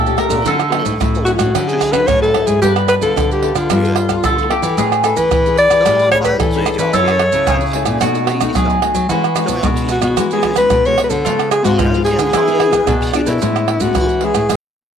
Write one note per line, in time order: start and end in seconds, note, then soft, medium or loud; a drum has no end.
0.00 0.15 A#2 medium
0.00 0.44 A#2 medium
0.00 0.14 D#4 medium
0.00 0.18 A4 medium
0.06 0.15 A3 medium
0.06 0.15 C#4 medium
0.06 0.15 G4 medium
0.06 pandeiro soft
0.06 maracas soft
0.06 surdo soft
0.17 0.35 A3 medium
0.17 0.36 C#4 medium
0.17 0.36 G4 medium
0.17 0.47 A#4 medium
0.17 pandeiro medium
0.17 tamborim medium
0.30 0.43 A#2 medium
0.30 pandeiro medium
0.30 maracas medium
0.30 surdo soft
0.45 0.97 D3 medium
0.45 0.81 D3 medium
0.45 0.62 F#3 soft
0.45 0.62 C#4 medium
0.45 0.62 E4 medium
0.45 2.69 A4 medium
0.45 pandeiro medium
0.45 maracas medium
0.45 surdo medium
0.59 pandeiro soft
0.59 tamborim medium
0.59 maracas soft
0.72 0.88 F#3 medium
0.72 0.89 C#4 medium
0.72 0.89 E4 medium
0.72 pandeiro medium
0.72 tamborim medium
0.85 0.97 A2 medium
0.85 pandeiro medium
0.85 maracas medium
0.85 surdo soft
1.00 1.35 A2 medium
1.00 1.52 A2 medium
1.00 1.16 F#3 medium
1.00 1.17 C#4 medium
1.00 1.17 E4 medium
1.00 pandeiro medium
1.00 tamborim medium
1.00 maracas medium
1.00 surdo loud
1.15 pandeiro soft
1.15 maracas soft
1.25 1.50 F#3 medium
1.25 1.50 C#4 medium
1.25 1.50 E4 medium
1.25 1.32 F#4 medium
1.25 pandeiro medium
1.25 maracas medium
1.38 1.52 A2 loud
1.38 1.69 F#4 medium
1.38 pandeiro medium
1.38 tamborim medium
1.38 maracas medium
1.55 2.00 D3 loud
1.55 2.06 D3 medium
1.55 1.91 F#3 medium
1.55 1.91 C#4 medium
1.55 1.91 E4 medium
1.55 pandeiro medium
1.55 tamborim medium
1.55 maracas medium
1.55 surdo medium
1.67 1.94 G#4 medium
1.67 pandeiro soft
1.67 maracas soft
1.81 pandeiro medium
1.81 tamborim medium
1.81 maracas medium
1.81 surdo soft
1.92 2.30 F#3 medium
1.92 2.30 C#4 medium
1.92 2.30 E4 medium
1.92 2.08 B4 medium
1.92 pandeiro medium
1.92 tamborim medium
1.92 maracas medium
1.92 surdo soft
2.07 2.60 A2 medium
2.07 2.31 A2 loud
2.07 2.21 C#5 loud
2.07 pandeiro medium
2.07 tamborim medium
2.07 maracas medium
2.07 surdo loud
2.22 2.48 A4 medium
2.22 pandeiro soft
2.22 maracas soft
2.22 surdo soft
2.34 2.60 F#3 medium
2.34 2.60 C#4 medium
2.34 2.60 E4 medium
2.34 pandeiro medium
2.34 tamborim medium
2.47 2.60 G#2 medium
2.47 2.61 G#4 medium
2.47 pandeiro medium
2.47 maracas medium
2.47 surdo soft
2.62 2.97 G2 loud
2.62 3.14 G3 medium
2.62 2.99 B3 medium
2.62 2.99 F4 medium
2.62 2.74 G4 medium
2.62 2.99 A4 medium
2.62 4.25 B4 loud
2.62 pandeiro medium
2.62 maracas medium
2.62 surdo medium
2.76 pandeiro soft
2.76 tamborim medium
2.76 maracas soft
2.88 2.95 B4 medium
2.88 pandeiro medium
2.88 tamborim medium
2.88 maracas medium
3.01 3.13 D3 medium
3.01 3.39 B3 medium
3.01 3.39 F4 medium
3.01 3.28 A4 loud
3.01 3.39 A4 medium
3.01 pandeiro medium
3.01 maracas medium
3.01 surdo soft
3.16 3.51 D3 medium
3.16 3.68 D3 medium
3.16 pandeiro medium
3.16 tamborim medium
3.16 maracas medium
3.16 surdo loud
3.31 3.58 G4 medium
3.31 pandeiro soft
3.31 maracas soft
3.43 3.66 B3 medium
3.43 3.66 F4 medium
3.43 3.66 A4 medium
3.43 pandeiro medium
3.55 3.67 D3 medium
3.55 4.51 F4 medium
3.55 pandeiro medium
3.55 tamborim medium
3.55 maracas medium
3.70 4.16 G2 medium
3.70 4.22 G3 medium
3.70 3.96 B3 medium
3.70 3.96 F4 medium
3.70 3.96 A4 medium
3.70 pandeiro medium
3.70 tamborim medium
3.70 maracas medium
3.70 surdo medium
3.85 pandeiro soft
3.85 maracas soft
3.96 pandeiro medium
3.96 tamborim medium
4.09 4.46 B3 medium
4.09 4.46 F4 medium
4.09 4.46 A4 medium
4.09 pandeiro medium
4.09 tamborim medium
4.09 maracas medium
4.09 surdo soft
4.24 4.47 D3 medium
4.24 4.76 D3 soft
4.24 4.50 A4 medium
4.24 pandeiro medium
4.24 tamborim medium
4.24 maracas medium
4.24 surdo medium
4.38 pandeiro soft
4.38 maracas soft
4.38 surdo soft
4.50 4.67 B3 medium
4.50 4.67 F4 medium
4.50 4.78 G4 medium
4.50 4.67 A4 medium
4.50 pandeiro medium
4.50 tamborim medium
4.62 4.75 E3 medium
4.62 pandeiro medium
4.62 maracas medium
4.62 surdo soft
4.77 5.12 A2 loud
4.77 5.29 A3 medium
4.77 5.01 C#4 medium
4.77 7.00 G#4 medium
4.77 5.01 G#4 medium
4.77 5.01 B4 medium
4.77 pandeiro medium
4.77 maracas medium
4.77 surdo medium
4.92 pandeiro soft
4.92 tamborim medium
4.92 maracas soft
5.04 5.30 C#4 medium
5.04 5.30 G#4 medium
5.04 5.18 A4 medium
5.04 5.31 B4 medium
5.04 pandeiro medium
5.04 tamborim medium
5.04 maracas medium
5.17 5.29 E3 medium
5.17 5.58 B4 loud
5.17 pandeiro medium
5.17 maracas medium
5.17 surdo soft
5.31 5.66 E3 medium
5.31 5.84 E3 medium
5.31 pandeiro medium
5.31 tamborim medium
5.31 maracas medium
5.31 surdo loud
5.46 5.69 C#4 medium
5.46 5.69 G#4 medium
5.46 5.69 B4 medium
5.46 pandeiro soft
5.46 maracas soft
5.57 6.09 D5 loud
5.57 pandeiro medium
5.70 5.83 E3 loud
5.70 6.09 G#4 medium
5.70 6.09 B4 medium
5.70 pandeiro medium
5.70 tamborim medium
5.70 maracas medium
5.86 6.32 A2 medium
5.86 6.38 A3 medium
5.86 pandeiro medium
5.86 tamborim medium
5.86 maracas medium
5.86 surdo medium
5.99 pandeiro soft
5.99 maracas soft
6.11 6.39 C#4 medium
6.11 6.39 G#4 medium
6.11 6.39 B4 medium
6.11 6.18 C#5 medium
6.11 pandeiro medium
6.11 tamborim medium
6.11 surdo soft
6.25 6.38 B4 medium
6.25 pandeiro medium
6.25 tamborim medium
6.25 maracas medium
6.25 surdo soft
6.40 6.63 E3 loud
6.40 6.92 E3 medium
6.40 6.78 A4 medium
6.40 pandeiro medium
6.40 tamborim medium
6.40 maracas medium
6.40 surdo loud
6.53 6.77 C#4 medium
6.53 6.77 G#4 medium
6.53 6.78 B4 medium
6.53 pandeiro soft
6.53 maracas soft
6.53 surdo soft
6.66 pandeiro medium
6.66 tamborim medium
6.66 maracas medium
6.79 6.91 E3 medium
6.79 7.16 C#4 medium
6.79 7.17 E4 medium
6.79 7.17 A4 medium
6.79 6.96 B4 medium
6.79 pandeiro medium
6.79 maracas medium
6.79 surdo soft
6.93 7.28 F#2 loud
6.93 7.45 F#3 medium
6.93 7.49 A4 medium
6.93 7.75 C#5 medium
6.93 pandeiro medium
6.93 maracas medium
6.93 surdo medium
7.08 pandeiro soft
7.08 tamborim medium
7.08 maracas soft
7.19 pandeiro medium
7.19 tamborim medium
7.32 7.45 C#3 loud
7.32 7.70 C#4 medium
7.32 7.70 E4 medium
7.32 7.70 A4 medium
7.32 pandeiro medium
7.32 maracas medium
7.32 surdo soft
7.47 7.83 C#3 medium
7.47 8.00 C#3 medium
7.47 8.01 G#4 medium
7.47 pandeiro medium
7.47 tamborim medium
7.47 maracas medium
7.47 surdo loud
7.61 pandeiro soft
7.61 maracas soft
7.73 7.98 C#4 medium
7.73 7.98 E4 medium
7.73 7.98 A4 medium
7.73 pandeiro medium
7.85 7.99 A#2 loud
7.85 pandeiro medium
7.85 tamborim medium
7.85 maracas medium
8.01 8.48 B2 medium
8.01 8.54 B2 medium
8.01 8.38 A3 medium
8.01 8.39 D#4 medium
8.01 8.55 F#4 medium
8.01 8.39 F#4 medium
8.01 pandeiro medium
8.01 tamborim medium
8.01 maracas medium
8.01 surdo medium
8.15 pandeiro soft
8.15 maracas soft
8.27 pandeiro medium
8.27 tamborim medium
8.41 8.78 A3 medium
8.41 8.78 D#4 medium
8.41 8.78 F#4 medium
8.41 pandeiro medium
8.41 tamborim medium
8.41 maracas medium
8.41 surdo soft
8.55 8.79 F#3 medium
8.55 9.07 F#3 medium
8.55 9.09 G#4 medium
8.55 pandeiro medium
8.55 tamborim medium
8.55 maracas medium
8.55 surdo loud
8.70 pandeiro soft
8.70 maracas soft
8.70 surdo soft
8.82 8.99 A3 medium
8.82 8.99 D#4 medium
8.82 8.99 F#4 medium
8.82 pandeiro medium
8.82 tamborim medium
8.94 9.07 F#3 medium
8.94 pandeiro medium
8.94 maracas medium
8.94 surdo soft
9.09 9.44 E3 loud
9.09 9.62 E3 medium
9.09 9.26 G#3 medium
9.09 9.27 C#4 medium
9.09 11.32 F#4 medium
9.09 9.27 F#4 medium
9.09 pandeiro medium
9.09 maracas medium
9.09 surdo medium
9.24 pandeiro soft
9.24 tamborim medium
9.24 maracas soft
9.36 9.53 G#3 medium
9.36 9.53 C#4 medium
9.36 9.53 F#4 medium
9.36 pandeiro medium
9.36 tamborim medium
9.36 maracas medium
9.48 9.60 B2 medium
9.48 pandeiro medium
9.48 maracas medium
9.48 surdo soft
9.63 9.98 B2 medium
9.63 10.15 B2 medium
9.63 10.13 G#3 medium
9.63 10.14 C#4 medium
9.63 10.14 F#4 medium
9.63 pandeiro medium
9.63 tamborim medium
9.63 maracas medium
9.63 surdo loud
9.77 pandeiro soft
9.77 maracas soft
9.89 10.03 F#4 medium
9.89 pandeiro medium
9.89 maracas medium
10.02 10.14 B2 loud
10.02 10.29 F#4 medium
10.02 pandeiro medium
10.02 tamborim medium
10.02 maracas medium
10.17 10.63 E3 medium
10.17 10.69 E3 medium
10.17 10.26 G#3 medium
10.17 10.26 C#4 medium
10.17 10.26 F#4 medium
10.17 pandeiro medium
10.17 tamborim medium
10.17 maracas medium
10.17 surdo medium
10.31 10.54 G#3 medium
10.31 10.55 C#4 medium
10.31 10.55 F#4 medium
10.31 10.57 G#4 medium
10.31 pandeiro soft
10.31 maracas soft
10.43 pandeiro medium
10.43 tamborim medium
10.43 surdo soft
10.56 10.81 G#3 medium
10.56 10.81 C#4 medium
10.56 10.81 F#4 medium
10.56 10.88 B4 loud
10.56 pandeiro medium
10.56 tamborim medium
10.56 maracas medium
10.56 surdo soft
10.70 10.95 B2 loud
10.70 11.23 B2 medium
10.70 pandeiro medium
10.70 tamborim medium
10.70 maracas medium
10.70 surdo loud
10.85 10.95 G#3 medium
10.85 10.95 C#4 medium
10.85 10.96 F#4 medium
10.85 11.04 C#5 loud
10.85 pandeiro soft
10.85 maracas soft
10.85 surdo soft
10.98 11.16 G#3 medium
10.98 11.16 C#4 medium
10.98 11.17 F#4 medium
10.98 pandeiro medium
10.98 tamborim medium
11.04 11.11 B4 medium
11.10 11.23 D3 loud
11.10 11.51 A4 loud
11.10 pandeiro medium
11.10 maracas medium
11.10 surdo soft
11.25 11.77 C#3 medium
11.25 11.60 C#3 loud
11.25 11.62 G#3 medium
11.25 11.62 B3 medium
11.25 12.29 F4 medium
11.25 11.62 F4 medium
11.25 pandeiro medium
11.25 maracas medium
11.25 surdo medium
11.39 pandeiro soft
11.39 tamborim medium
11.39 maracas soft
11.51 11.66 G#4 medium
11.51 pandeiro medium
11.51 tamborim medium
11.51 maracas medium
11.64 11.77 G#2 medium
11.64 11.88 G#3 medium
11.64 11.88 B3 medium
11.64 11.89 F4 medium
11.64 11.80 F#4 medium
11.64 pandeiro medium
11.64 maracas medium
11.64 surdo soft
11.79 12.14 G#2 medium
11.79 12.31 G#2 medium
11.79 12.04 F4 medium
11.79 pandeiro medium
11.79 tamborim medium
11.79 maracas medium
11.79 surdo loud
11.93 12.32 G#3 medium
11.93 12.32 B3 medium
11.93 12.32 F4 medium
11.93 pandeiro soft
11.93 maracas soft
12.05 13.10 G#4 loud
12.05 pandeiro medium
12.19 12.31 D3 loud
12.19 pandeiro medium
12.19 tamborim medium
12.19 maracas medium
12.33 12.85 E3 medium
12.33 12.80 E3 medium
12.33 12.43 B3 medium
12.33 12.43 D4 medium
12.33 12.88 E4 medium
12.33 12.43 G#4 medium
12.33 pandeiro medium
12.33 tamborim medium
12.33 maracas medium
12.33 surdo medium
12.48 12.70 B3 medium
12.48 12.70 D4 medium
12.48 12.71 G#4 medium
12.48 pandeiro soft
12.48 maracas soft
12.60 pandeiro medium
12.60 tamborim medium
12.72 13.09 B3 medium
12.72 13.10 D4 medium
12.72 13.10 G#4 medium
12.72 pandeiro medium
12.72 tamborim medium
12.72 maracas medium
12.72 surdo soft
12.87 13.11 B2 medium
12.87 13.38 D4 medium
12.87 pandeiro medium
12.87 tamborim medium
12.87 maracas medium
12.87 surdo loud
13.02 pandeiro soft
13.02 maracas soft
13.02 surdo soft
13.14 13.37 B3 medium
13.14 13.38 D4 medium
13.14 13.30 D4 medium
13.14 13.38 G#4 medium
13.14 pandeiro medium
13.14 tamborim medium
13.14 maracas medium
13.26 13.39 B2 medium
13.26 13.83 E4 medium
13.26 pandeiro medium
13.26 maracas medium
13.26 surdo soft
13.41 13.93 A2 medium
13.41 13.76 A2 medium
13.41 13.67 G#3 medium
13.41 13.68 C#4 medium
13.41 13.68 E4 medium
13.41 pandeiro medium
13.41 maracas medium
13.41 surdo medium
13.56 pandeiro soft
13.56 tamborim medium
13.56 maracas soft
13.68 pandeiro medium
13.68 tamborim medium
13.80 13.93 A2 medium
13.80 14.18 G#3 medium
13.80 14.18 C#4 medium
13.80 14.18 E4 medium
13.80 14.26 F#4 medium
13.80 pandeiro medium
13.80 maracas medium
13.80 surdo soft
13.95 14.30 E3 medium
13.95 14.48 E3 medium
13.95 pandeiro medium
13.95 tamborim medium
13.95 maracas medium
13.95 surdo medium
14.09 pandeiro soft
14.09 maracas soft
14.21 14.39 G#3 soft
14.21 14.39 C#4 medium
14.21 14.39 E4 medium
14.21 14.56 G#4 medium
14.21 pandeiro medium
14.34 14.48 A2 medium
14.34 pandeiro medium
14.34 tamborim medium
14.34 maracas medium
14.49 14.56 A2 medium
14.49 14.56 G#3 medium
14.49 14.56 C#4 medium
14.49 14.56 E4 medium
14.49 pandeiro medium
14.49 tamborim medium
14.49 maracas medium
14.49 surdo medium